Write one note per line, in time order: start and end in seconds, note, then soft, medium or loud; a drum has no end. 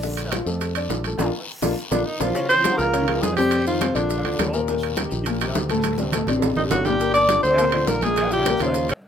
0.00 0.40 A#1 medium
0.00 0.27 D3 medium
0.00 0.27 D4 medium
0.00 high bongo medium
0.00 high conga soft
0.00 long guiro medium
0.00 maracas medium
0.17 high bongo soft
0.17 high conga soft
0.17 high timbale medium
0.17 maracas medium
0.32 0.44 F3 medium
0.32 0.44 F4 medium
0.32 high bongo medium
0.32 high conga medium
0.32 high timbale medium
0.32 low timbale medium
0.32 short guiro medium
0.32 maracas medium
0.46 0.87 F2 medium
0.46 0.70 A3 medium
0.46 0.71 A4 medium
0.46 high bongo soft
0.46 high conga soft
0.46 short guiro medium
0.46 maracas soft
0.61 high bongo medium
0.61 high conga soft
0.61 high timbale medium
0.61 long guiro medium
0.61 maracas medium
0.75 1.00 D4 medium
0.75 1.00 D5 medium
0.75 high bongo soft
0.75 high conga soft
0.75 high timbale medium
0.75 maracas medium
0.89 1.17 A#1 medium
0.89 high bongo medium
0.89 low bongo medium
0.89 high conga medium
0.89 low timbale medium
0.89 short guiro medium
0.89 maracas medium
1.04 1.18 A3 medium
1.04 1.18 A4 medium
1.04 high conga medium
1.04 high timbale medium
1.04 short guiro medium
1.04 maracas soft
1.18 1.30 A#1 medium
1.18 1.30 A#3 medium
1.18 1.29 D4 medium
1.18 1.29 F4 medium
1.18 low bongo medium
1.18 low conga medium
1.18 high timbale medium
1.18 long guiro medium
1.18 maracas medium
1.62 1.73 A#1 medium
1.62 1.72 A#3 medium
1.62 1.72 D4 medium
1.62 1.72 F4 medium
1.62 low bongo medium
1.62 low conga medium
1.62 high timbale loud
1.62 long guiro medium
1.62 maracas medium
1.91 2.02 A#1 medium
1.91 2.07 D3 medium
1.91 2.01 A#3 medium
1.91 2.01 D4 medium
1.91 2.07 D4 medium
1.91 2.01 F4 medium
1.91 low bongo medium
1.91 low conga medium
1.91 high timbale medium
1.91 long guiro medium
1.91 maracas medium
2.05 2.22 D#3 medium
2.05 2.22 D#4 medium
2.20 2.31 A#1 medium
2.20 2.49 F3 medium
2.20 2.30 A#3 medium
2.20 2.30 D4 medium
2.20 2.30 F4 medium
2.20 2.49 F4 medium
2.20 low bongo medium
2.20 low conga medium
2.20 high timbale medium
2.20 long guiro medium
2.20 maracas medium
2.34 2.59 C#3 medium
2.34 2.59 C#4 medium
2.34 2.59 C#5 medium
2.34 high bongo medium
2.34 high conga soft
2.34 long guiro medium
2.34 maracas medium
2.49 2.77 C4 medium
2.49 2.77 C5 loud
2.49 high bongo soft
2.49 high conga soft
2.49 high timbale medium
2.49 maracas medium
2.63 2.88 F3 medium
2.63 2.88 F4 medium
2.63 2.88 G#4 medium
2.63 high bongo medium
2.63 high conga loud
2.63 high timbale medium
2.63 low timbale medium
2.63 short guiro medium
2.63 maracas medium
2.78 3.20 C#2 medium
2.78 3.20 A#3 medium
2.78 3.19 A#4 loud
2.78 high bongo soft
2.78 short guiro medium
2.78 maracas soft
2.93 3.05 C#3 medium
2.93 3.05 C#4 medium
2.93 3.05 C#5 medium
2.93 high bongo medium
2.93 high conga soft
2.93 high timbale medium
2.93 long guiro medium
2.93 maracas medium
3.08 3.32 F3 medium
3.08 3.32 F4 medium
3.08 3.32 G#4 medium
3.08 high bongo soft
3.08 high conga soft
3.08 high timbale medium
3.22 3.90 F2 medium
3.22 3.36 G#3 medium
3.22 3.36 G#4 medium
3.22 high bongo medium
3.22 low bongo medium
3.22 high conga medium
3.22 low timbale medium
3.22 short guiro medium
3.22 maracas medium
3.36 3.62 C3 medium
3.36 3.64 G3 medium
3.36 3.62 C4 medium
3.36 3.64 G4 medium
3.36 3.62 C5 medium
3.36 high conga medium
3.36 high timbale medium
3.36 short guiro medium
3.36 maracas soft
3.51 high bongo medium
3.51 high conga soft
3.51 high timbale medium
3.51 long guiro medium
3.51 maracas medium
3.65 3.79 D#3 medium
3.65 3.97 F3 medium
3.65 3.79 D#4 medium
3.65 3.97 F4 medium
3.65 3.79 F4 medium
3.65 high bongo soft
3.65 high conga soft
3.65 maracas medium
3.81 3.93 C3 medium
3.81 3.93 C4 medium
3.81 3.93 C5 medium
3.81 high bongo medium
3.81 high conga loud
3.81 high timbale medium
3.81 low timbale medium
3.81 short guiro medium
3.81 maracas medium
3.95 4.22 A#1 medium
3.95 4.19 D3 medium
3.95 4.53 D3 medium
3.95 4.19 D4 medium
3.95 4.54 D4 medium
3.95 4.20 F4 medium
3.95 high bongo soft
3.95 high timbale medium
3.95 short guiro medium
3.95 maracas soft
4.10 high bongo medium
4.10 high conga soft
4.10 long guiro medium
4.10 maracas medium
4.24 4.38 D2 medium
4.24 4.48 D3 medium
4.24 4.49 D4 medium
4.24 4.49 F4 medium
4.24 high conga soft
4.24 high timbale medium
4.39 5.06 D#2 medium
4.39 high bongo medium
4.39 low bongo medium
4.39 high conga medium
4.39 high timbale medium
4.39 low timbale medium
4.39 short guiro medium
4.39 maracas medium
4.53 4.65 A#2 medium
4.53 4.65 A#3 medium
4.53 4.66 A#4 medium
4.53 high bongo soft
4.53 short guiro medium
4.53 maracas soft
4.68 4.92 A#2 medium
4.68 4.93 A#3 medium
4.68 4.93 A#4 medium
4.68 high bongo medium
4.68 high conga soft
4.68 long guiro medium
4.68 maracas medium
4.83 high bongo soft
4.83 high conga soft
4.83 high timbale medium
4.97 5.21 D#3 medium
4.97 5.21 D#4 medium
4.97 5.22 G4 medium
4.97 high bongo medium
4.97 high conga loud
4.97 high timbale medium
4.97 low timbale medium
4.97 short guiro medium
4.97 maracas medium
5.11 5.52 A#1 medium
5.11 high bongo soft
5.11 high conga soft
5.11 short guiro medium
5.11 maracas soft
5.26 5.38 A#2 medium
5.26 5.39 A#3 medium
5.26 5.39 A#4 medium
5.26 high bongo medium
5.26 high conga soft
5.26 high timbale medium
5.26 long guiro medium
5.26 maracas medium
5.40 5.64 D#3 medium
5.40 5.65 D#4 medium
5.40 5.65 G4 medium
5.40 high bongo soft
5.40 high conga soft
5.40 high timbale medium
5.40 maracas medium
5.55 6.23 D2 medium
5.55 high bongo medium
5.55 low bongo medium
5.55 high conga medium
5.55 low timbale medium
5.55 short guiro medium
5.55 maracas medium
5.69 5.94 A2 medium
5.69 5.94 A3 medium
5.69 5.94 A4 medium
5.69 high conga medium
5.69 high timbale medium
5.69 short guiro medium
5.69 maracas soft
5.84 high bongo medium
5.84 high conga medium
5.84 high timbale medium
5.84 long guiro medium
5.84 maracas medium
5.98 6.11 C3 medium
5.98 6.11 C4 medium
5.98 6.11 D4 medium
5.98 high bongo soft
5.98 high conga loud
5.98 maracas medium
6.12 6.25 A2 medium
6.12 6.25 A3 medium
6.12 6.25 A4 medium
6.12 high bongo medium
6.12 low conga loud
6.12 high timbale medium
6.12 low timbale medium
6.12 short guiro medium
6.12 maracas medium
6.27 6.55 A1 medium
6.27 6.52 C3 medium
6.27 6.52 C4 medium
6.27 6.52 D4 medium
6.27 high bongo soft
6.27 low conga loud
6.27 high timbale medium
6.27 short guiro medium
6.27 maracas soft
6.42 high bongo medium
6.42 low conga medium
6.42 high timbale medium
6.42 long guiro medium
6.42 maracas medium
6.56 6.71 A1 medium
6.56 6.82 C3 medium
6.56 6.63 D#3 medium
6.56 6.81 C4 medium
6.56 6.82 D4 medium
6.56 6.63 D#4 medium
6.56 low conga medium
6.56 low timbale medium
6.70 7.39 G1 medium
6.70 6.87 F#3 medium
6.70 6.87 F#4 medium
6.70 high bongo medium
6.70 low bongo medium
6.70 low conga medium
6.70 low timbale medium
6.70 short guiro medium
6.70 maracas medium
6.85 6.98 A#2 medium
6.85 7.14 G3 medium
6.85 6.98 A#3 medium
6.85 7.13 G4 loud
6.85 6.98 A#4 medium
6.85 high bongo soft
6.85 low conga medium
6.85 low timbale medium
6.85 short guiro medium
6.85 maracas soft
6.99 7.24 A#2 medium
6.99 7.24 A#3 medium
6.99 7.25 A#4 medium
6.99 high bongo medium
6.99 high conga soft
6.99 long guiro medium
6.99 maracas medium
7.14 7.42 D4 medium
7.14 7.42 D5 loud
7.14 high bongo soft
7.14 high conga soft
7.14 high timbale medium
7.14 maracas medium
7.29 7.53 D3 medium
7.29 7.54 D4 medium
7.29 7.54 F4 medium
7.29 high bongo medium
7.29 high conga medium
7.29 high timbale medium
7.29 low timbale medium
7.29 short guiro medium
7.29 maracas medium
7.43 7.85 D2 medium
7.43 7.89 C4 medium
7.43 7.90 C5 loud
7.43 high bongo soft
7.43 high conga soft
7.43 short guiro medium
7.43 maracas soft
7.58 7.71 A#2 medium
7.58 7.71 A#3 medium
7.58 7.71 A#4 medium
7.58 high bongo medium
7.58 high conga soft
7.58 high timbale medium
7.58 long guiro medium
7.58 maracas medium
7.72 7.97 D3 medium
7.72 7.97 D4 medium
7.72 7.98 F4 medium
7.72 high bongo soft
7.72 high conga soft
7.72 high timbale medium
7.87 8.55 A#1 medium
7.87 8.04 A#3 medium
7.87 8.05 A#4 medium
7.87 high bongo medium
7.87 low bongo medium
7.87 high conga medium
7.87 low timbale medium
7.87 short guiro medium
7.87 maracas medium
8.01 8.26 A#2 medium
8.01 8.31 G#3 medium
8.01 8.27 A#3 medium
8.01 8.32 G#4 loud
8.01 8.27 A#4 medium
8.01 high conga medium
8.01 high timbale medium
8.01 short guiro medium
8.01 maracas soft
8.16 high bongo medium
8.16 high conga soft
8.16 high timbale medium
8.16 long guiro medium
8.16 maracas medium
8.31 8.43 C#3 medium
8.31 8.59 G3 medium
8.31 8.44 C#4 medium
8.31 8.44 F4 medium
8.31 8.60 G4 loud
8.31 high bongo soft
8.31 high conga soft
8.31 maracas medium
8.45 8.59 A#2 medium
8.45 8.59 A#3 medium
8.45 8.59 A#4 medium
8.45 high bongo medium
8.45 high conga loud
8.45 high timbale medium
8.45 low timbale medium
8.45 short guiro medium
8.45 maracas medium
8.60 8.88 D#2 medium
8.60 8.85 C#3 medium
8.60 8.88 F3 medium
8.60 8.85 C#4 medium
8.60 8.85 D#4 medium
8.60 8.89 F4 medium
8.60 high bongo soft
8.60 high timbale medium
8.60 short guiro medium
8.60 maracas soft
8.74 high bongo medium
8.74 high conga soft
8.74 long guiro medium
8.74 maracas medium
8.89 8.94 A1 medium
8.89 8.94 C#3 medium
8.89 high conga soft
8.89 high timbale medium
8.89 maracas medium